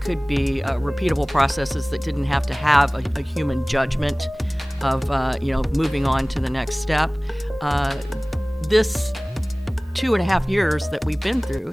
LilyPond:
<<
  \new Staff \with { instrumentName = "Grand piano" } { \time 4/4 \key c \minor \tempo 4 = 145 aes'4. bes'8 c''4 aes'8 c''8 | c''4. d''8 ees''2 | c''4. d''8 ees''4. c''8 | aes'4. bes'8 c''2 |
aes'4. bes'8 c''4 aes'8 c''8 | c''4. d''8 ees''2 | c''4. d''8 ees''4. c''8 | }
  \new Staff \with { instrumentName = "808-style bass" } { \clef bass \time 4/4 \key c \minor g,,32 aes,,8~ aes,,32 aes,,8 aes,16 c,4 aes,,8. g,,8. | c,4. c,8. c16 c,8. ees,8.~ | ees,8. c8. ees,8. r16 c,4. | aes,,8. ees,16. aes,,16. aes,,8 bes,,8 aes,,8 g,,16 aes,,8.~ |
aes,,2~ aes,,16 r16 aes,,4. | c,4. c,8. c16 c,8. ees,8.~ | ees,8. c8. ees,8. r16 c,4. | }
  \new DrumStaff \with { instrumentName = "Drums" } \drummode { \time 4/4 hh8. bd16 hh8 <hh bd ss>8 \tuplet 3/2 { r16 r16 r16 <hh bd>16 hh16 hh16 } hc16 <hh bd>16 ss8 | <hh bd>8. hh16 r8 bd16 hh16 \tuplet 3/2 { hc16 r16 r16 <hh bd>16 hh16 hh16 } r16 bd16 <hh ss>8 | hh8. hh16 r8. hh16 r8 <hh bd>16 hh16 hc16 hh16 <hh ss>16 hh16 | <hh bd>8. hh16 r8 bd16 hh16 \tuplet 3/2 { hc16 r16 r16 <hh bd>16 hh16 hh16 } r16 bd16 <hh ss>8 |
hh8. hh16 r8 ss16 hh16 \tuplet 3/2 { r16 r16 r16 <hh bd>16 hh16 hh16 } hc16 hh16 <hh ss>16 hh16 | <hh bd>8. hh16 r8 bd16 hh16 \tuplet 3/2 { hc16 r16 r16 <hh bd>16 hh16 hh16 } r16 bd16 <hh ss>8 | hh8. hh16 r8. hh16 r8 <hh bd>16 hh16 hc16 hh16 <hh ss>16 hh16 | }
>>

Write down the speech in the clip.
could be uh, repeatable processes that didn't have to have a, a human judgment of uh, you know moving on to the next step. Uh, this two and a half years that we've been through